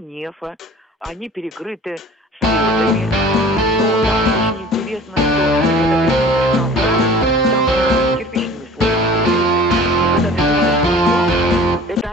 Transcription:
0.59 closed hi-hat
1.05 closed hi-hat
1.51 closed hi-hat
1.97 closed hi-hat
2.42 A1 A2 A3, kick, snare, open hi-hat
2.87 A1 A2, snare, open hi-hat
3.11 G1 G2 G3, kick
3.33 snare, open hi-hat
3.57 A2 A3 A4, kick
3.79 snare, open hi-hat
4.03 A1 A2 A3, kick
4.25 kick, snare, open hi-hat
4.71 snare, open hi-hat
5.17 D2 D3 D4, kick, snare, open hi-hat
5.62 E2 E3 E4, snare, open hi-hat
6.07 C2 C3 C4, kick, snare, open hi-hat
6.52 C2 C3, snare, open hi-hat
6.76 A1 A2 A3, kick
6.98 snare, open hi-hat
7.21 C3 C4 C5, kick
7.44 snare, open hi-hat
7.67 C2 C3 C4, kick
7.90 kick, snare, open hi-hat
8.35 snare, open hi-hat
8.80 A1 A2 A3, kick, snare, open hi-hat
9.25 F2 F3 F4, snare, open hi-hat
9.71 F1 F2 F3, kick, snare, crash
10.17 F1 F2, snare, open hi-hat
10.38 D2 D3 D4, kick
10.61 snare, open hi-hat
10.83 F2 F3 F4, kick
11.06 snare, open hi-hat
11.28 F1 F2 F3, kick
11.50 kick, snare, open hi-hat
11.96 snare, open hi-hat

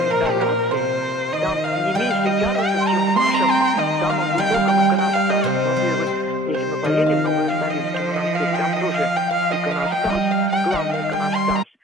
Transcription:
Already playing: C3 F3 C5
0.05 C5
0.10 A#2 A#4
0.26 G4
0.41 A#4
0.70 C3 C5
1.18 C5
1.32 D#3 D#5
1.63 F5
1.94 G3 G5
2.03 F5
2.10 F5 G5
2.26 D#5
2.55 G3 G5
2.80 C6
2.87 A#5
3.16 C4 C6
3.25 C6
3.31 A#5 C6
3.42 C6
3.49 G5 C6
3.54 C6
3.61 C6
3.77 D#3 D#5
4.04 G5
4.09 F5
4.38 G3 G5
4.52 F5
4.68 G5
4.98 G3 G5
5.14 F5
5.29 D#5
5.44 C3 C5
5.48 C5
5.76 G3
6.07 C4
6.54 C3 C5
6.84 D#3 D#5
7.06 F5
7.26 G5
7.47 F3 F5
7.68 D#5
7.94 C5
8.12 D#5
8.33 F5
8.53 G5
8.73 D#5
8.94 F5
9.14 G5
9.28 F3 F5
9.50 D#5
9.71 F5
9.84 A#5
9.90 G3 G5
10.10 D#5
10.31 F5
10.50 G3 G5
10.71 D#3 D#5
10.90 F5 G5
10.94 F5
11.12 G3 G5
11.34 C6
11.54 A#5

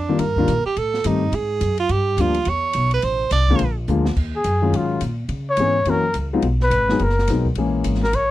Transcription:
Already playing: F2 D4
0.09 D#3 G3 A#3 D4 F4
0.19 G2 A#4, ride
0.36 D#3 G3 A#3 D4 F4, kick
0.48 A#2, hi-hat pedal, ride
0.65 G4, muted upright bass stroke
0.76 A2 A4, ride
0.94 snare
1.04 G2 D#3 G3 A3 C4 D#4 G4, hi-hat pedal, ride
1.32 G#2 G#4, ride
1.61 F#2, hi-hat pedal, ride
1.77 F4, ride
1.89 G2 G4, ride
2.17 D2 F3 G3 A#3 D4 G4, hi-hat pedal, ride
2.21 F4
2.34 ride
2.45 E2 C#5, ride
2.73 B1, hi-hat pedal, ride
2.91 B4, ride
3.02 A1 C5, ride
3.31 C2 D5, hi-hat pedal, ride
3.48 D3 F3 G#3 A#3 F4, kick
3.59 A#1, ride
3.87 D2 D3 F3 G#3 A#3 F4, hi-hat pedal
4.05 snare
4.16 D#2, kick, crash
4.36 G#4
4.44 F#2, hi-hat pedal, ride
4.62 D#3 F#3 G#3 C#4 F4
4.72 G#2 F4, ride
5.01 A#2, hi-hat pedal, ride
5.29 C#3, ride
5.50 C#5
5.57 G#2 E3 G#3 B3 C#4 G#4, hi-hat pedal, ride
5.85 F#2 E3 F#3 A#3 C#4 F#4, ride
5.89 A#4
6.14 C#2, hi-hat pedal, ride
6.33 F#3 G#3 B3 D#4 F4
6.42 B1, ride
6.60 B4, snare
6.70 G#1, hi-hat pedal, ride
6.89 F#3 G#3 B3 D#4 G#4, snare
6.99 F#1 A#4, ride
7.09 snare
7.19 snare
7.28 B1 F#3 G#3 B3 D#4 A#4, snare, hi-hat pedal, ride
7.45 kick
7.55 A#1 E3 G#3 A#3 C#4 G#4, ride
7.84 G#1, hi-hat pedal, ride
7.95 snare
8.04 A#4, snare
8.13 A1 C#5, ride

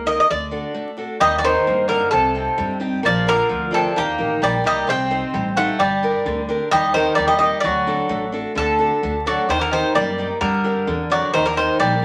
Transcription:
Already playing: C#2 A#3
0.06 D#4 G4 A#4 D#5
0.20 D#5
0.30 D2 D3 D5
0.51 D4 F#4 A4
0.74 A3
0.97 D4 F#4 A4
1.20 D#2 D#3 G3 D#5
1.38 F#3 D5
1.43 D#3 D#4 G4 A#4 C5
1.67 G2 A#3
1.88 D3 D#4 G4 A#4
2.11 C2 C3 A4
2.35 C4 D#4 G4
2.58 G2 G3
2.80 C4 D#4 G4
3.03 A#1 F3 A#3 D5
3.27 D3 F4 A#4 D5
3.49 D2 F3
3.71 C3 F4 A4 A#4 D5
3.96 D#2 D#3 A#3 G4
4.18 A1 D#4 G4 A#4
4.42 A#1 G3 A#3 D5
4.64 C2 G3 D#4 G4 A#4 D#5
4.87 C2 C3 C4 G5
5.10 D#4 G4 C5
5.34 A1 G3
5.56 A3 D#4 G4 C5 F#5
5.79 G1 G3 D5
6.03 D4 G4 A#4
6.25 D2 D3
6.49 D4 G4 A#4
6.71 D#2 D#3 G3 D#5
6.94 D#3 D#4 G4 A#4 C5
7.15 D#2 G3 A#3 D5
7.27 G3 D#5
7.39 G3 D#4 G4 A#4 D#5
7.60 D2 D3 D5
7.64 F#3
7.87 D4 F#4 A4
8.09 A1 A3
8.32 D4 F#4 A4
8.55 D2 D3 A4
8.79 D4 F#4 A4
9.03 D2 A3
9.26 F#3 D4 F#4 A4 D5
9.49 D#2 D#3 C5
9.59 D3 A#4
9.71 D#3 D#4 G4 A#4 C5
9.95 F#2 G3 A#3 D5
10.18 D#4 G4 A#4
10.41 G2 D3 G3 A#4
10.64 D4 G4 A#4
10.87 E2 D3
11.10 F#3 D4 G4 A#4 D5
11.33 D#2 D#3 C5
11.46 D3 A#4
11.56 D#3 D#4 G4 A#4 C5
11.79 A#1 G3 A#3 D5

